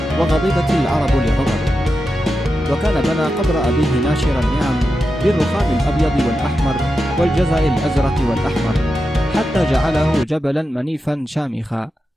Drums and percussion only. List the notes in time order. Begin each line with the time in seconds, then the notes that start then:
0.10 ride
0.29 kick, ride
0.50 ride
0.69 snare, ride
0.89 ride
1.08 kick, ride
1.27 kick, ride
1.47 snare, ride
1.67 kick, ride
1.86 kick, ride
2.07 ride
2.26 snare, ride
2.46 kick, ride
2.66 ride
2.85 kick, ride
3.04 snare, ride
3.24 ride
3.44 kick, ride
3.64 ride
3.83 snare, ride
4.03 ride
4.22 kick, ride
4.42 kick, ride
4.61 snare, ride
4.81 kick, ride
5.01 kick, ride
5.20 ride
5.40 snare, ride
5.60 kick, open hi-hat, ride
5.80 kick, hi-hat pedal, ride
5.99 kick, ride
6.18 snare, ride
6.39 ride
6.58 kick, ride
6.79 ride
6.97 snare, ride
7.18 ride
7.37 kick, ride
7.57 kick, ride
7.77 snare, ride
7.96 kick, ride
8.16 kick, ride
8.36 ride
8.56 snare, ride
8.76 kick, ride
8.95 ride
9.15 kick, ride
9.34 snare, ride
9.55 ride
9.74 kick, ride
9.94 ride
10.14 snare, ride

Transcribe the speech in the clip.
وغضبت العرب لغضبه. وكان بنى قبر أبيه ناشر النعم بالرخام الأبيض والأحمر والجزاء الأزرق والأحمر حتى جعله جبلا منيفا شامخا